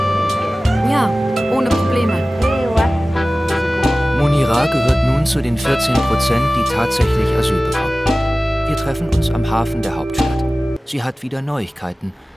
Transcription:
Already playing: G2 A3 G4 C5 D5
0.29 closed hi-hat
0.65 A2 G5, kick, closed hi-hat
1.36 E5, closed hi-hat
1.70 F#2 A2 G3 C4 E4 D5, snare, closed hi-hat
2.09 E5
2.42 E5, kick, closed hi-hat
2.76 E2 E3 G3 B3 D4 E4 G4 D5, kick, closed hi-hat
3.15 E4 G4 B4
3.48 E4 G4 B4, closed hi-hat
3.83 C2 E3 B3 D4 G4, snare, closed hi-hat
4.21 D5
4.54 E5, snare, closed hi-hat
4.88 B1, kick, closed hi-hat
5.60 closed hi-hat
5.65 B4 C#5 E5
5.95 C2 E3 B3 D4 G4 D5, snare, closed hi-hat
6.66 B4, closed hi-hat
7.00 B1 E4 G4 D5, kick, closed hi-hat
7.04 A4
7.72 E4 G4 B4, closed hi-hat
8.05 G#1 E3 B3 D4 G4, snare, closed hi-hat
8.10 E5
8.77 closed hi-hat
9.12 A1, kick, closed hi-hat
9.83 closed hi-hat
10.18 B1 E3 B3 D4 G4, snare, closed hi-hat

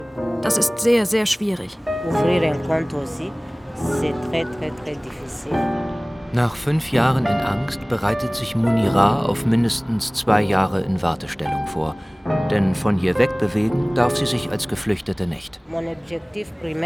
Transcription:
Already playing: C2 C3 D#3 C4 A#4 C5 D#5
0.16 A#2 D#4 F4 C5
0.44 D5
0.49 A#4
1.87 D#5
2.10 F2 C3 G#3 D#4
2.14 G#4 G#5
2.19 D#5
3.78 E2 B2
3.84 F#3 D4
3.89 G#4
5.51 D#2 A#2 F3 D4 G4 D5 G5
6.93 C3 D#3 G3 G4
7.25 D5 F5
8.08 D5
8.64 A#4 E5
8.83 C2 C3
8.89 E3 A#3
8.94 G#3
10.27 D3 G3 C4 A#4
11.46 G5
12.26 F2 C3 D#3 G#3
12.30 G#4 D#5 G5
13.15 C5
13.69 C3 D3 F3 F4
14.00 G#4 D5

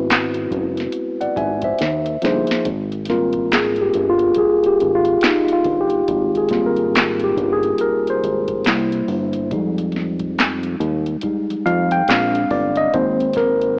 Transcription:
Already playing: G#1 G#3 B3 C4 E4 F#4 B4
0.10 snare, clap, closed hi-hat
0.34 closed hi-hat
0.51 F#1, kick, closed hi-hat
0.77 snare, closed hi-hat
0.92 closed hi-hat
1.21 G#1 D5 F#5, closed hi-hat
1.37 G#1 E5 G#5, kick, closed hi-hat
1.62 C5 E5, kick, closed hi-hat
1.79 D#2, snare, closed hi-hat
2.06 closed hi-hat
2.22 G1 F3 A#3 D#4 G#4, snare, closed hi-hat
2.26 C5
2.47 closed hi-hat
2.51 snare
2.65 G#1, kick, closed hi-hat
2.92 closed hi-hat
3.05 G3 A#3, closed hi-hat
3.10 C4 F4 A#4, snare
3.33 kick, closed hi-hat
3.52 G#4, snare, clap, closed hi-hat
3.76 closed hi-hat
3.81 G4
3.94 G1, closed hi-hat
4.09 F4
4.19 closed hi-hat
4.34 G#4, kick, closed hi-hat
4.64 G#1 G4, closed hi-hat
4.80 G#1, closed hi-hat
4.95 F4
5.05 closed hi-hat
5.21 D#4, snare, clap, closed hi-hat
5.48 closed hi-hat
5.52 F4
5.64 G1, kick, open hi-hat
5.81 G4
5.90 closed hi-hat
6.08 G#1, kick, closed hi-hat
6.35 G#4, closed hi-hat
6.49 G3 A#3 C4 F4, kick, closed hi-hat
6.53 snare
6.67 A#4
6.77 closed hi-hat
6.95 snare, clap, closed hi-hat
7.20 closed hi-hat
7.24 G4
7.37 G1, kick, closed hi-hat
7.53 G#4
7.63 closed hi-hat
7.78 A#4, closed hi-hat
8.07 G#1 C5, closed hi-hat
8.24 G#1, closed hi-hat
8.48 kick, closed hi-hat
8.65 C2 G3 A#3 E4, snare, clap, closed hi-hat
8.92 closed hi-hat
9.08 G1, open hi-hat
9.33 closed hi-hat
9.51 F2 G3 G#3 D#4, kick, closed hi-hat
9.78 closed hi-hat
9.92 closed hi-hat
9.96 snare
10.19 kick, closed hi-hat
10.38 snare, clap, closed hi-hat
10.63 closed hi-hat
10.80 D#2, closed hi-hat
11.06 closed hi-hat
11.21 G3 G#3 D#4, kick, closed hi-hat
11.50 F2, closed hi-hat
11.66 F2 F5, closed hi-hat
11.91 G5, closed hi-hat
12.08 A#1 G#3 C4 D4 F5, snare, clap, closed hi-hat
12.35 closed hi-hat
12.51 G1 D5, kick, open hi-hat
12.76 D#5, closed hi-hat
12.94 G#1 G#3 A#3 C4 C5, kick, closed hi-hat
13.20 closed hi-hat
13.33 A#4, kick, closed hi-hat
13.38 snare
13.62 closed hi-hat

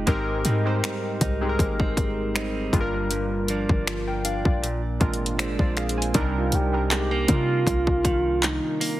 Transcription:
Already playing: G#3 D#4 G4
0.07 G#1 G#2 G#3 C4 D#4 G4 A#4, kick, closed hi-hat
0.45 G#2 G3 C4 D#4, closed hi-hat
0.65 G#3 C4 D#4 G4 C5
0.83 G3, finger snap, closed hi-hat
1.21 C2 D#4, kick, closed hi-hat
1.41 G#3 C4 D#4 G4 G#4
1.49 A#4
1.59 G#1 A#3, kick, closed hi-hat
1.80 C4, kick
1.97 kick, closed hi-hat
2.35 G3 C4 D#4, finger snap, closed hi-hat
2.73 G1 G2 G3 A#3 D4 F4 G#4, kick, closed hi-hat
2.81 A#4
3.11 G2, closed hi-hat
3.48 F3 A#3 D4, closed hi-hat
3.69 G1, kick
3.87 F3 F4 D5, finger snap, closed hi-hat
4.08 A#4 G5
4.25 D4 F5, closed hi-hat
4.45 A#1 F4 D5, kick
4.63 A#2, closed hi-hat
5.00 G#1 G#3 C4 D4 F4 A#4, kick, closed hi-hat
5.14 closed hi-hat
5.26 closed hi-hat
5.39 G#3 C4 D4, finger snap, closed hi-hat
5.59 A#1 F4 D5, kick
5.77 G#4 F5, finger snap, closed hi-hat
5.89 closed hi-hat
5.98 C5 G#5
6.02 closed hi-hat
6.14 C2 C3 G3 C4 D4 D#4 A#4, kick, closed hi-hat
6.36 F4
6.52 C2 G4, closed hi-hat
6.73 G3 C4 D4 D#4 A#4
6.91 G#3 G4, clap, closed hi-hat
7.11 A#3
7.28 C3 G3 C4 D4 D#4 F4 A#4, kick, closed hi-hat
7.67 C2, kick, closed hi-hat
7.87 kick
8.05 D#3, kick, closed hi-hat
8.43 D#4, clap, closed hi-hat
8.81 A#3, open hi-hat

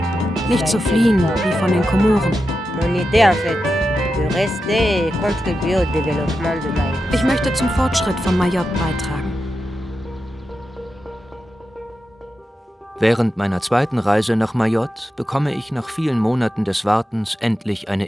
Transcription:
Already playing: F2 C4 A4
0.02 G4, closed hi-hat, low conga, low agogo
0.13 muted conga
0.18 A3, closed hi-hat, low conga, low agogo
0.22 C4
0.28 high conga
0.36 C2 A4, snare, closed hi-hat
0.45 low conga
0.51 G4, closed hi-hat, muted conga, high conga, low agogo
0.69 D2 A3 F4, closed hi-hat, low conga
0.85 C2 E3 C4 E4 G4 C5, kick, closed hi-hat, muted conga, low agogo
1.02 closed hi-hat, low conga, low agogo
1.17 G2 E3 C4 E4 G4 A4, closed hi-hat, high conga
1.28 B4, muted conga, low conga
1.34 G2 C5, snare, closed hi-hat, low agogo
1.43 D#5
1.51 G4 E5, closed hi-hat, high conga, low conga
1.59 D5
1.67 E3 C4 E4 G4 C5, closed hi-hat, muted conga, low agogo
1.76 B4, low conga
1.83 C2 A4 C5, kick, closed hi-hat
1.92 B4, high conga
2.00 A4, closed hi-hat, low conga, low agogo
2.08 G#4, muted conga
2.16 C2 E3 C4 E4 G4, closed hi-hat, low agogo
2.22 C5, low conga
2.32 C2, snare, closed hi-hat, high conga
2.48 A4, closed hi-hat, muted conga, low conga, low agogo
2.65 E3 C4 E4, closed hi-hat, low conga
2.74 high conga, low conga
2.81 C2 G4, kick, closed hi-hat, muted conga, low agogo
2.98 C5, closed hi-hat, low conga, low agogo
3.14 G2 E3 C4 E4 G4 C5, closed hi-hat, high conga
3.23 muted conga, low conga
3.29 G2 B4 C5, snare, closed hi-hat, low agogo
3.48 A4, closed hi-hat, low conga
3.62 E3 C4 E4 A4 D5, closed hi-hat, muted conga, low agogo
3.66 G4
3.73 low conga
3.81 C2, kick, closed hi-hat
3.90 high conga
3.94 G4 C5, closed hi-hat, low conga, low agogo
4.05 muted conga
4.12 C2 E3 C4, closed hi-hat, low agogo
4.16 E4 G4
4.21 low conga
4.30 C2 C5, snare, closed hi-hat, high conga
4.44 closed hi-hat, muted conga, low conga, low agogo
4.62 E3 C4 E4 G4 D5, closed hi-hat, low conga
4.72 high conga, low conga
4.78 D2 F3 A3 D4 F4 B4, kick, closed hi-hat, muted conga, low agogo
4.95 closed hi-hat, low conga, low agogo
5.11 A1 F3 A3 A4, closed hi-hat, high conga
5.15 D4 F4
5.22 muted conga, low conga
5.28 A1, snare, closed hi-hat, low agogo
5.44 G4, closed hi-hat, high conga, low conga
5.60 F3 A3 D4 F4, closed hi-hat, muted conga, low agogo
5.71 low conga
5.76 D2 A4, kick, closed hi-hat
5.88 high conga
5.93 closed hi-hat, low conga, low agogo
6.04 muted conga
6.10 D2 F3 A3 D4 F4 G4, closed hi-hat, low agogo
6.20 low conga
6.26 D2, snare, closed hi-hat, high conga
6.43 A4, closed hi-hat, muted conga, low conga, low agogo
6.61 F3 A3 D4, closed hi-hat, low conga
6.69 high conga, low conga
6.76 F2 A3 F4 A4, muted nylon-string guitar stroke, kick, closed hi-hat, muted conga, low agogo
6.92 C5, closed hi-hat, low agogo
7.02 low conga
7.10 C2 A3 C4 F4 E5, closed hi-hat, high conga, low conga
7.18 muted conga
7.25 C2 C5 D5, snare, closed hi-hat, low agogo
7.42 C5, closed hi-hat, high conga, low conga
7.59 A3 C4 A4 F5, closed hi-hat, muted conga, low agogo
7.63 F4
7.68 low conga
7.76 F2, kick, closed hi-hat
7.85 high conga
7.92 A4 E5, closed hi-hat, low conga, low agogo
8.01 muted conga
8.09 F2 A3 C4 F4, closed hi-hat, low conga, low agogo
8.18 low conga
8.24 F2 C5, snare, closed hi-hat, high conga
8.42 closed hi-hat, muted conga, low conga, low agogo
8.58 A3 C4 F4 D5, closed hi-hat
8.66 high conga, low conga
8.70 G3, muted conga
8.75 C2 C5, snare, floor tom, crash, low agogo
8.81 C4 G5
8.87 C6
8.91 E4

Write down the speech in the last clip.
Nicht zu fliehen wie von den Komoren. Ich möchte zum Fortschritt von Mayotte beitragen. Während meiner zweiten Reise nach Mayotte bekomme ich nach vielen Monaten des Wartens endlich eine